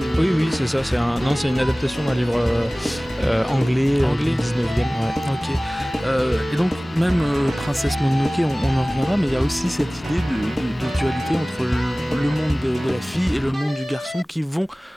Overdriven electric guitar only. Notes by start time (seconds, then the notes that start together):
0.01 A2 E3
0.15 A2 E3
0.39 A2 E3
0.53 A2 F#3
0.77 A2 E3
0.91 E2 B2
1.16 E2 B2
1.30 E2 C#3
1.55 E2 B2
1.69 E2 B2
1.94 E2 B2
2.08 E2 C#3
2.32 E2 B2
2.46 E2 B2
2.70 E2 B2
2.84 E2 C#3
3.09 E2 B2
3.24 E2 B2
3.48 E2 B2
3.62 E2 C#3
3.86 E2 B2
4.00 A2 E3
4.26 A2 E3
4.39 A2 F#3
4.63 A2 E3
4.78 A2 E3
5.02 A2 E3
5.16 A2 F#3
5.40 A2 E3
5.54 A2 E3
5.79 A2 E3
5.94 A2 F#3
6.18 A2 E3
6.32 A2 E3
6.57 A2 E3
6.71 A2 F#3
6.96 A2 E3
7.10 A2 E3
7.34 A2 E3
7.48 A2 F#3
7.73 A2 E3
7.87 A2 E3
8.12 A2 E3
8.25 A2 F#3
8.49 A2 E3
8.64 E2 B2
8.88 E2 B2
9.03 E2 C#3
9.27 E2 B2
9.41 E2 B2
9.65 E2 B2
9.79 E2 C#3
10.03 E2 B2
10.17 B2 F#3
10.42 B2 F#3
10.56 B2 G#3
10.80 B2 F#3
10.94 B2 F#3
11.19 B2 F#3
11.33 B2 G#3
11.58 B2 F#3
11.71 B2 F#3
11.96 B2 F#3
12.11 B2 G#3
12.35 B2 F#3
12.50 B2 F#3
12.74 B2 F#3
12.88 B2 G#3
13.13 B2 F#3
13.27 E2 B2